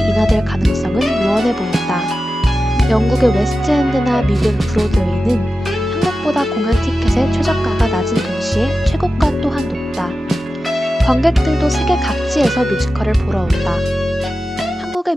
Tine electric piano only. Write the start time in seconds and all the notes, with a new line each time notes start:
Already playing: G#3 A3 E4 F#4 G#4 C#5
0.61 B3 D4
0.66 F#4 G#4
0.70 C#5
2.76 B3 C#4
2.80 F#4 G#4
2.84 C#5
4.90 A3 E4
4.95 F#4 G#5
4.99 C#5
7.04 A3 E4
7.08 F#4 G#5
7.13 D#5
7.19 E5
9.18 B3 D4
9.22 F#4 G#4
9.27 C5
9.33 C#5
11.33 B3 C#4 F#4
11.39 G#4 C#5
13.47 A3 E4
13.51 F#4 G#4
13.55 C#5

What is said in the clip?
인하될 가능성은 요원해 보인다. 영국의 웨스트엔드나 미국의 브로드웨이는 한국보다 공연 티켓의 최저가가 낮은 동시에 최고가 또한 높다. 관객들도 세계 각지에서 뮤지컬을 보러 온다. 한국의